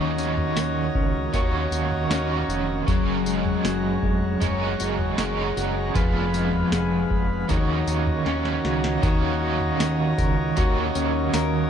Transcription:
0.00 0.48 D#2 medium
0.00 1.32 D#3 medium
0.00 2.87 D#3 medium
0.00 1.33 A#3 medium
0.00 0.18 C#4 medium
0.00 1.34 C#4 medium
0.00 0.56 F#4 medium
0.00 1.36 F#4 medium
0.00 2.84 F#4 medium
0.00 1.32 C#5 medium
0.00 2.84 C#5 medium
0.00 2.84 D#5 medium
0.00 5.91 A#5 medium
0.18 0.95 C#4 medium
0.18 tambourine medium
0.37 floor tom medium
0.56 0.90 D#2 loud
0.56 1.72 F#4 medium
0.56 snare loud
0.56 tambourine medium
0.95 1.29 C#2 medium
0.95 2.10 C#4 medium
0.95 kick medium
1.33 1.68 D#2 loud
1.33 2.08 D#3 medium
1.33 2.10 A#3 medium
1.33 2.11 C#4 medium
1.33 2.12 F#4 medium
1.33 4.41 C#5 medium
1.33 kick medium
1.33 floor tom medium
1.33 tambourine medium
1.71 2.06 D#2 medium
1.71 2.49 F#4 medium
1.71 tambourine medium
1.92 floor tom medium
2.10 2.44 D#2 medium
2.10 2.86 D#3 medium
2.10 2.88 A#3 medium
2.10 3.26 C#4 medium
2.10 2.89 C#4 medium
2.10 2.90 F#4 medium
2.10 snare loud
2.10 tambourine medium
2.49 2.83 F1 medium
2.49 3.29 F#4 medium
2.49 tambourine medium
2.87 3.55 F#1 medium
2.87 4.41 F#3 medium
2.87 5.95 F#3 medium
2.87 4.40 G#3 medium
2.87 4.40 C#4 medium
2.87 4.42 F#4 medium
2.87 7.45 G#4 medium
2.87 5.92 C#5 medium
2.87 5.92 F#5 medium
2.87 kick loud
2.87 floor tom loud
2.87 tambourine medium
2.91 4.42 A#4 medium
3.26 4.03 G#3 medium
3.26 tambourine medium
3.45 floor tom medium
3.64 3.98 F#1 loud
3.64 4.79 F#4 medium
3.64 snare loud
3.64 tambourine medium
4.03 4.37 F1 medium
4.03 5.18 G#3 medium
4.03 kick medium
4.40 4.75 F#1 loud
4.40 5.17 G#3 medium
4.40 5.18 C#4 medium
4.40 5.19 F#4 medium
4.40 5.19 A#4 medium
4.40 6.03 C#5 medium
4.40 floor tom medium
4.40 tambourine medium
4.80 5.14 F#1 medium
4.80 5.56 F#4 medium
4.80 tambourine medium
4.99 floor tom medium
5.17 5.52 F#1 loud
5.17 5.95 G#3 medium
5.17 6.03 G#3 medium
5.17 5.96 C#4 medium
5.17 5.96 F#4 medium
5.17 5.96 A#4 medium
5.17 snare loud
5.17 tambourine medium
5.57 5.91 F#1 medium
5.57 6.03 F#4 medium
5.57 tambourine medium
5.94 6.63 F1 medium
5.94 7.57 F2 medium
5.94 7.48 F3 medium
5.94 7.49 B3 medium
5.94 7.50 F4 medium
5.94 7.47 B4 medium
5.94 7.47 F5 medium
5.94 7.47 B5 medium
5.94 kick loud
5.94 floor tom loud
5.94 tambourine medium
5.99 7.51 G#4 medium
6.34 7.09 G#3 medium
6.34 tambourine medium
6.53 floor tom medium
6.72 7.06 F1 medium
6.72 7.57 G#4 medium
6.72 snare loud
6.72 tambourine medium
7.10 7.44 F1 medium
7.10 7.57 G#3 medium
7.10 kick medium
7.48 7.83 D#2 loud
7.48 8.25 D#3 medium
7.48 9.02 D#3 medium
7.48 8.26 A#3 medium
7.48 8.27 C#4 medium
7.48 9.02 F#4 medium
7.48 8.28 F#4 medium
7.48 9.01 C#5 medium
7.48 9.01 D#5 medium
7.48 9.02 A#5 medium
7.48 kick medium
7.48 floor tom medium
7.48 tambourine medium
7.87 8.21 D#2 medium
7.87 8.64 F#4 medium
7.87 tambourine medium
8.07 floor tom medium
8.25 8.60 D#2 medium
8.25 9.01 D#3 medium
8.25 9.03 A#3 medium
8.25 9.80 C#4 medium
8.25 9.05 C#4 medium
8.25 9.06 F#4 medium
8.25 snare medium
8.45 snare medium
8.65 8.99 C#2 medium
8.65 9.41 F#4 medium
8.65 snare medium
8.84 snare medium
9.02 9.71 D#2 loud
9.02 10.55 D#3 medium
9.02 11.70 D#3 medium
9.02 10.57 A#3 loud
9.02 10.58 C#4 medium
9.02 11.70 F#4 medium
9.02 11.70 C#5 medium
9.02 11.70 D#5 medium
9.02 11.70 A#5 medium
9.02 kick loud
9.02 floor tom loud
9.02 tambourine medium
9.06 10.59 F#4 medium
9.41 10.56 F#4 medium
9.61 floor tom medium
9.80 10.14 D#2 loud
9.80 10.95 C#4 medium
9.80 snare loud
9.80 tambourine loud
10.18 10.52 C#2 medium
10.18 11.34 A#4 medium
10.18 kick medium
10.18 floor tom medium
10.18 tambourine medium
10.56 10.91 D#2 loud
10.56 11.70 D#3 medium
10.56 11.70 A#3 medium
10.56 11.70 C#4 medium
10.56 11.70 F#4 medium
10.56 kick medium
10.56 floor tom medium
10.56 tambourine medium
10.95 11.29 D#2 loud
10.95 11.70 C#4 medium
10.95 tambourine medium
11.33 11.67 D#2 loud
11.33 11.70 A#4 medium
11.33 snare loud
11.33 tambourine loud

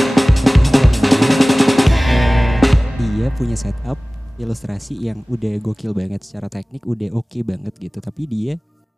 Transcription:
0.17 snare loud
0.17 closed hi-hat medium
0.28 kick medium
0.36 closed hi-hat medium
0.46 snare medium
0.46 closed hi-hat medium
0.55 kick medium
0.65 closed hi-hat medium
0.74 snare loud
0.74 closed hi-hat medium
0.84 kick medium
0.93 closed hi-hat medium
1.03 snare soft
1.11 snare loud
1.11 closed hi-hat medium
1.21 snare loud
1.21 closed hi-hat medium
1.29 snare medium
1.29 closed hi-hat medium
1.40 snare loud
1.40 closed hi-hat medium
1.49 snare loud
1.49 closed hi-hat medium
1.59 snare loud
1.59 closed hi-hat medium
1.68 snare loud
1.68 closed hi-hat medium
1.78 snare loud
1.78 closed hi-hat medium
1.87 kick loud
1.87 crash medium
1.87 impact medium
2.62 snare medium
2.73 kick medium

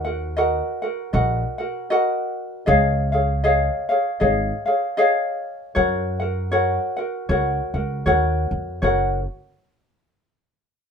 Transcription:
0.00 0.60 D#2 loud
0.05 0.36 F#4 medium
0.05 0.37 A#4 soft
0.05 0.36 F#5 medium
0.37 0.83 F#4 medium
0.37 0.82 A#4 medium
0.37 0.82 D#5 medium
0.37 0.81 F#5 medium
0.82 1.12 F#4 medium
0.82 1.13 A#4 soft
0.82 1.13 F#5 medium
1.13 1.43 A#1 loud
1.13 1.59 F#4 medium
1.13 1.58 A#4 medium
1.13 1.59 D#5 medium
1.13 1.57 F#5 medium
1.58 1.90 F#4 soft
1.58 1.90 A#4 soft
1.58 1.90 F#5 medium
1.90 2.66 F#4 medium
1.90 2.67 A#4 medium
1.90 2.66 D#5 medium
1.90 2.68 F#5 loud
2.66 3.68 C#2 loud
2.66 3.13 G#4 medium
2.66 3.12 C#5 medium
2.66 3.12 D#5 medium
2.66 3.11 F5 loud
3.12 3.43 G#4 soft
3.12 3.43 C#5 medium
3.12 3.44 F5 medium
3.44 3.90 G#4 medium
3.44 3.89 C#5 medium
3.44 3.90 D#5 medium
3.44 3.88 F5 medium
3.89 4.20 G#4 medium
3.89 4.20 C#5 medium
3.89 4.20 F5 medium
4.20 4.51 G#1 medium
4.20 4.67 G#4 medium
4.20 4.66 C#5 medium
4.20 4.66 D#5 medium
4.20 4.64 F5 medium
4.66 4.97 G#4 soft
4.66 4.97 C#5 medium
4.66 4.98 F5 medium
4.97 5.75 G#4 loud
4.97 5.75 C#5 medium
4.97 5.74 D#5 medium
4.97 5.76 F5 medium
5.75 6.76 F#2 loud
5.75 6.20 F#4 medium
5.75 6.20 A#4 medium
5.75 6.21 C#5 medium
5.75 6.18 F#5 medium
6.20 6.50 F#4 soft
6.20 6.51 A#4 medium
6.20 6.51 F#5 medium
6.52 6.98 F#4 medium
6.52 6.97 A#4 medium
6.52 6.98 C#5 medium
6.52 6.95 F#5 medium
6.97 7.29 F#4 medium
6.97 7.29 A#4 medium
6.97 7.29 F#5 medium
7.29 7.59 C#2 medium
7.29 7.75 F#4 medium
7.29 7.74 A#4 medium
7.29 7.75 C#5 medium
7.29 7.73 F#5 medium
7.74 8.03 C#2 medium
7.74 8.05 F#4 soft
7.74 8.06 A#4 medium
7.74 8.06 F#5 medium
8.06 8.48 D#2 medium
8.06 8.83 F#4 medium
8.06 8.83 A#4 medium
8.06 8.81 C#5 medium
8.06 8.84 F#5 loud
8.51 8.80 F2 medium
8.82 9.25 F#1 medium
8.82 9.20 F#4 medium
8.82 9.20 A#4 medium
8.82 9.19 C#5 medium
8.82 9.20 F#5 medium

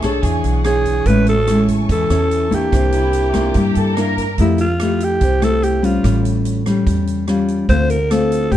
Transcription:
0.00 0.18 B1 medium
0.00 0.21 B2 medium
0.00 0.62 D4 medium
0.00 0.22 A4 medium
0.00 0.21 A4 medium
0.00 0.21 E5 medium
0.00 0.21 C#6 medium
0.00 kick soft
0.00 cross-stick medium
0.00 closed hi-hat soft
0.04 0.62 G#4 medium
0.04 0.62 C#5 medium
0.22 0.42 E2 medium
0.22 1.05 E3 medium
0.22 1.05 G#4 medium
0.22 0.54 G#4 medium
0.22 1.05 F#5 medium
0.22 2.69 C#6 medium
0.22 kick medium
0.22 closed hi-hat medium
0.44 1.02 B1 medium
0.44 closed hi-hat soft
0.64 1.05 D4 medium
0.64 1.09 G#4 medium
0.64 1.05 G#4 soft
0.64 1.05 C#5 medium
0.64 cross-stick medium
0.64 closed hi-hat soft
0.85 kick soft
0.85 closed hi-hat soft
1.06 1.85 A1 loud
1.06 1.88 A2 medium
1.06 1.33 G#3 medium
1.06 1.34 C#4 medium
1.06 1.34 E4 medium
1.06 1.27 B4 loud
1.06 2.71 G#5 medium
1.06 2.70 A5 medium
1.06 kick medium
1.06 closed hi-hat medium
1.27 1.66 A4 loud
1.27 closed hi-hat soft
1.47 2.07 G#3 medium
1.47 2.07 C#4 soft
1.47 2.08 E4 medium
1.47 cross-stick medium
1.47 closed hi-hat soft
1.68 kick soft
1.68 closed hi-hat soft
1.89 2.08 E2 medium
1.89 2.70 E3 medium
1.89 2.56 A4 medium
1.89 kick medium
1.89 closed hi-hat medium
2.10 2.68 E2 medium
2.10 2.48 C#4 medium
2.10 2.49 E4 medium
2.10 cross-stick medium
2.10 closed hi-hat soft
2.31 closed hi-hat soft
2.51 3.30 A#3 medium
2.51 3.31 D4 medium
2.51 3.31 E4 medium
2.51 kick soft
2.51 closed hi-hat soft
2.55 3.98 G4 medium
2.72 3.51 C2 medium
2.72 3.53 C3 medium
2.72 4.37 A#4 medium
2.72 4.37 E5 medium
2.72 4.37 D6 medium
2.72 kick medium
2.72 cross-stick medium
2.72 closed hi-hat medium
2.92 3.32 E4 medium
2.92 closed hi-hat soft
3.13 closed hi-hat soft
3.34 3.93 A#3 medium
3.34 3.93 D4 medium
3.34 3.94 E4 medium
3.34 3.55 F4 medium
3.34 kick soft
3.34 cross-stick medium
3.34 closed hi-hat soft
3.54 3.74 G2 medium
3.54 4.37 G3 medium
3.54 3.76 G4 medium
3.54 kick medium
3.54 closed hi-hat soft
3.75 4.34 G2 medium
3.75 3.96 A4 medium
3.75 closed hi-hat soft
3.96 4.24 A#3 soft
3.96 4.25 D4 medium
3.96 4.25 E4 medium
3.96 4.38 A#4 loud
3.96 cross-stick medium
3.96 closed hi-hat soft
4.18 kick soft
4.18 closed hi-hat soft
4.38 5.17 F2 medium
4.38 5.19 F3 medium
4.38 4.65 A3 medium
4.38 4.66 E4 soft
4.38 4.59 E4 medium
4.38 4.66 G4 medium
4.38 kick medium
4.38 closed hi-hat medium
4.58 5.05 F4 medium
4.58 closed hi-hat soft
4.80 5.22 A3 soft
4.80 5.22 E4 medium
4.80 5.22 G4 medium
4.80 cross-stick medium
4.80 closed hi-hat soft
5.00 5.46 G4 medium
5.00 closed hi-hat soft
5.21 6.00 C2 medium
5.21 6.03 C3 medium
5.21 kick soft
5.21 closed hi-hat medium
5.41 5.80 A3 medium
5.41 5.80 E4 medium
5.41 5.80 G4 medium
5.41 5.66 A4 loud
5.41 cross-stick medium
5.41 closed hi-hat soft
5.63 5.86 G4 medium
5.63 closed hi-hat soft
5.82 6.62 G3 medium
5.82 6.62 C#4 medium
5.82 6.62 F4 medium
5.82 6.25 F4 medium
5.82 closed hi-hat soft
6.03 6.83 A1 medium
6.03 6.84 A2 medium
6.03 kick soft
6.03 cross-stick soft
6.03 closed hi-hat medium
6.25 closed hi-hat soft
6.45 closed hi-hat soft
6.66 7.25 G3 medium
6.66 7.25 C#4 medium
6.66 cross-stick medium
6.66 closed hi-hat soft
6.87 7.65 E2 medium
6.87 kick medium
6.87 closed hi-hat medium
7.07 closed hi-hat soft
7.27 7.67 G3 soft
7.27 7.68 C#4 medium
7.27 7.68 F4 medium
7.27 cross-stick medium
7.27 closed hi-hat soft
7.48 closed hi-hat soft
7.69 8.48 D2 medium
7.69 8.50 D3 medium
7.69 7.96 A3 soft
7.69 7.96 C4 medium
7.69 7.96 F4 medium
7.69 7.92 C5 medium
7.69 kick medium
7.69 closed hi-hat soft
7.90 8.12 A#4 medium
7.90 closed hi-hat soft
8.11 8.52 A3 soft
8.11 8.52 C4 medium
8.11 8.52 F4 medium
8.11 8.54 A4 medium
8.11 cross-stick medium
8.11 closed hi-hat soft
8.32 closed hi-hat soft
8.51 8.56 A1 medium
8.51 8.56 A2 medium
8.51 8.56 G4 medium
8.51 kick medium
8.51 closed hi-hat soft

